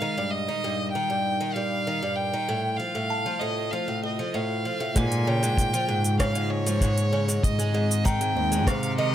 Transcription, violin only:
0, 0, Header, 1, 2, 480
1, 0, Start_track
1, 0, Tempo, 618557
1, 12, Time_signature, 4, 2, 24, 8
1, 7097, End_track
2, 0, Start_track
2, 0, Title_t, "Violin"
2, 0, Program_c, 0, 40
2, 0, Note_on_c, 0, 77, 86
2, 237, Note_on_c, 0, 75, 92
2, 248, Note_off_c, 0, 77, 0
2, 704, Note_off_c, 0, 75, 0
2, 708, Note_on_c, 0, 79, 99
2, 1188, Note_on_c, 0, 77, 93
2, 1200, Note_off_c, 0, 79, 0
2, 1675, Note_on_c, 0, 79, 87
2, 1687, Note_off_c, 0, 77, 0
2, 2153, Note_on_c, 0, 77, 87
2, 2165, Note_off_c, 0, 79, 0
2, 2636, Note_on_c, 0, 75, 87
2, 2648, Note_off_c, 0, 77, 0
2, 2880, Note_on_c, 0, 77, 82
2, 2892, Note_off_c, 0, 75, 0
2, 3126, Note_off_c, 0, 77, 0
2, 3142, Note_on_c, 0, 75, 72
2, 3379, Note_on_c, 0, 77, 82
2, 3390, Note_off_c, 0, 75, 0
2, 3858, Note_on_c, 0, 80, 85
2, 3870, Note_off_c, 0, 77, 0
2, 4101, Note_on_c, 0, 79, 101
2, 4112, Note_off_c, 0, 80, 0
2, 4807, Note_off_c, 0, 79, 0
2, 4812, Note_on_c, 0, 77, 91
2, 5045, Note_on_c, 0, 73, 100
2, 5057, Note_off_c, 0, 77, 0
2, 5767, Note_on_c, 0, 75, 84
2, 5779, Note_off_c, 0, 73, 0
2, 6247, Note_on_c, 0, 79, 100
2, 6259, Note_off_c, 0, 75, 0
2, 6731, Note_on_c, 0, 77, 91
2, 6743, Note_off_c, 0, 79, 0
2, 6963, Note_off_c, 0, 77, 0
2, 6968, Note_on_c, 0, 75, 87
2, 7097, Note_off_c, 0, 75, 0
2, 7097, End_track
0, 0, End_of_file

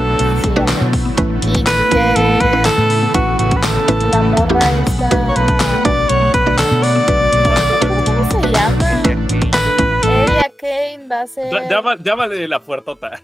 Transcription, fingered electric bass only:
0, 0, Header, 1, 2, 480
1, 0, Start_track
1, 0, Key_signature, 2, "minor"
1, 0, Tempo, 491803
1, 1149, Time_signature, 4, 2, 24, 8
1, 10171, End_track
2, 0, Start_track
2, 0, Title_t, "Fingered electric bass"
2, 0, Program_c, 0, 33
2, 0, Note_on_c, 0, 35, 90
2, 129, Note_off_c, 0, 35, 0
2, 189, Note_on_c, 0, 35, 99
2, 369, Note_off_c, 0, 35, 0
2, 426, Note_on_c, 0, 35, 95
2, 697, Note_off_c, 0, 35, 0
2, 789, Note_on_c, 0, 47, 88
2, 1059, Note_off_c, 0, 47, 0
2, 1149, Note_on_c, 0, 33, 105
2, 1329, Note_off_c, 0, 33, 0
2, 1389, Note_on_c, 0, 33, 99
2, 1749, Note_off_c, 0, 33, 0
2, 1871, Note_on_c, 0, 33, 89
2, 2050, Note_off_c, 0, 33, 0
2, 2109, Note_on_c, 0, 33, 102
2, 2289, Note_off_c, 0, 33, 0
2, 2346, Note_on_c, 0, 33, 93
2, 2617, Note_off_c, 0, 33, 0
2, 2709, Note_on_c, 0, 45, 86
2, 2979, Note_off_c, 0, 45, 0
2, 3069, Note_on_c, 0, 33, 104
2, 3249, Note_off_c, 0, 33, 0
2, 3309, Note_on_c, 0, 33, 98
2, 3669, Note_off_c, 0, 33, 0
2, 3790, Note_on_c, 0, 33, 92
2, 3969, Note_off_c, 0, 33, 0
2, 4030, Note_on_c, 0, 33, 101
2, 4209, Note_off_c, 0, 33, 0
2, 4266, Note_on_c, 0, 40, 88
2, 4483, Note_off_c, 0, 40, 0
2, 4509, Note_on_c, 0, 37, 91
2, 4725, Note_off_c, 0, 37, 0
2, 4750, Note_on_c, 0, 35, 91
2, 4965, Note_off_c, 0, 35, 0
2, 4989, Note_on_c, 0, 35, 104
2, 5169, Note_off_c, 0, 35, 0
2, 5229, Note_on_c, 0, 35, 101
2, 5589, Note_off_c, 0, 35, 0
2, 5711, Note_on_c, 0, 35, 90
2, 5890, Note_off_c, 0, 35, 0
2, 5949, Note_on_c, 0, 35, 99
2, 6129, Note_off_c, 0, 35, 0
2, 6187, Note_on_c, 0, 35, 97
2, 6457, Note_off_c, 0, 35, 0
2, 6550, Note_on_c, 0, 47, 91
2, 6819, Note_off_c, 0, 47, 0
2, 6909, Note_on_c, 0, 35, 104
2, 7089, Note_off_c, 0, 35, 0
2, 7149, Note_on_c, 0, 35, 102
2, 7509, Note_off_c, 0, 35, 0
2, 7630, Note_on_c, 0, 35, 94
2, 7809, Note_off_c, 0, 35, 0
2, 7871, Note_on_c, 0, 35, 99
2, 8050, Note_off_c, 0, 35, 0
2, 8107, Note_on_c, 0, 35, 99
2, 8377, Note_off_c, 0, 35, 0
2, 8469, Note_on_c, 0, 35, 85
2, 8739, Note_off_c, 0, 35, 0
2, 8830, Note_on_c, 0, 33, 101
2, 9009, Note_off_c, 0, 33, 0
2, 9069, Note_on_c, 0, 33, 96
2, 9429, Note_off_c, 0, 33, 0
2, 9552, Note_on_c, 0, 33, 97
2, 9730, Note_off_c, 0, 33, 0
2, 9790, Note_on_c, 0, 33, 98
2, 9969, Note_off_c, 0, 33, 0
2, 10027, Note_on_c, 0, 33, 91
2, 10171, Note_off_c, 0, 33, 0
2, 10171, End_track
0, 0, End_of_file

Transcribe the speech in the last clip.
Sí, ándale. Y que la morra esta, no cómo se llama, Elia Kane. Elia Kane va a ser llama- Llámale la fuertota.